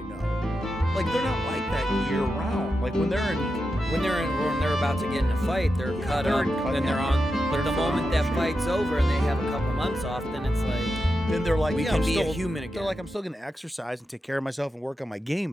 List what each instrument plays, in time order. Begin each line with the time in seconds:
0.20 upright bass A1, accordion F3, trumpet F4
0.42 nylon-string guitar E3 A3 C4 E4, accordion G3, trumpet G4
0.61 nylon-string guitar E3 A3 C4 E4, accordion A3, trumpet A4
0.80 upright bass E2, accordion C4, trumpet C5
1.04 nylon-string guitar E3 A3 C4 E4, accordion B3, trumpet B4
1.24 upright bass A1, accordion A3, trumpet A4
1.48 nylon-string guitar E3 A3 C4 E4
1.68 upright bass G1, accordion B3, trumpet B4
1.75 accordion A3, trumpet A4
1.82 accordion B3, trumpet B4
1.89 nylon-string guitar G3 B3 D4 G4
2.08 nylon-string guitar G3 B3 D4 G4, accordion A3, trumpet A4
2.26 upright bass D2, accordion G3, trumpet G4
2.50 nylon-string guitar G3 B3 D4 G4
2.70 upright bass C2
2.93 nylon-string guitar G3 B3 D4 G4
3.13 upright bass D2, accordion A3, trumpet A4
3.35 nylon-string guitar A3 D4 F4 A4, accordion B3, trumpet B4
3.54 nylon-string guitar A3 D4 F4 A4
3.58 accordion C4, trumpet C5
3.73 upright bass A1
3.78 accordion E4, trumpet E5
3.95 nylon-string guitar A3 D4 F4 A4, trumpet D5
4.02 accordion D4
4.17 upright bass C2, accordion C4
4.22 trumpet C5
4.39 nylon-string guitar A3 D4 F4 A4
4.59 upright bass F2, trumpet D5
4.65 accordion D4
4.81 nylon-string guitar A3 C4 F4 A4, trumpet D5
4.86 accordion D4
4.99 nylon-string guitar A3 C4 F4 A4
5.03 accordion C4, trumpet C5
5.20 upright bass C2, accordion B3, trumpet B4
5.41 nylon-string guitar A3 C4 F4 A4
5.64 upright bass F2
5.86 nylon-string guitar A3 C4 F4 A4
6.05 upright bass A1, accordion A3, trumpet A4
6.13 accordion G3, trumpet G4
6.18 accordion A3, trumpet A4
6.27 nylon-string guitar A3 C4 E4 A4, accordion C4, trumpet C5
6.45 nylon-string guitar A3 C4 E4 A4, accordion D4, trumpet D5
6.65 upright bass E2, accordion C4, trumpet C5
6.87 nylon-string guitar A3 C4 E4 A4, accordion E4, trumpet E5
7.08 upright bass D2, accordion D4, trumpet D5
7.32 nylon-string guitar A3 C4 E4 A4, accordion C4, trumpet C5
7.49 upright bass G1, accordion D4, trumpet D5
7.74 nylon-string guitar B3 D4 G4 B4
7.90 nylon-string guitar B3 D4, accordion E4, trumpet E5
7.94 nylon-string guitar G4 B4
8.11 upright bass D2, accordion D4, trumpet D5
8.35 nylon-string guitar B3 D4 G4 B4, accordion C4, trumpet C5
8.54 upright bass G1, accordion B3, trumpet B4
8.79 nylon-string guitar B3 D4 G4 B4
8.95 upright bass D2, accordion F3, trumpet F4
9.18 accordion G3, nylon-string guitar A3 D4 F4 A4, trumpet G4
9.37 accordion A3, nylon-string guitar A3, trumpet A4
9.41 nylon-string guitar D4 F4 A4
9.55 upright bass A1, accordion C4, trumpet C5
9.82 nylon-string guitar A3 D4 F4 A4
9.90 accordion B3, trumpet B4
10.01 upright bass D2, accordion A3, trumpet A4
10.10 accordion B3, trumpet B4
10.14 accordion A3
10.19 trumpet A4
10.24 nylon-string guitar A3 D4 F4 A4
10.34 accordion G3, trumpet G4
10.42 upright bass A1, accordion A3, trumpet A4
10.66 nylon-string guitar A3 C4 E4 A4
10.86 nylon-string guitar A3 C4 E4 A4
11.04 upright bass E2
11.27 nylon-string guitar A3 C4 E4 A4
11.46 upright bass A1
11.70 nylon-string guitar A3 C4 E4 A4
11.90 upright bass A1, nylon-string guitar A3 C4 E4 A4, accordion C4, trumpet C5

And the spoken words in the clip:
know, like they're not like that year round. Like when they're in, when they're in, when they're about to get in a fight, they're Yeah, cut they're up cut- and they're yeah. on. They're But the moment that shape. fight's over and they have a couple months off, then it's like, then they're like, We yeah, can I'm be a still- human They're like. I'm still going to exercise and take care of myself and work on my game,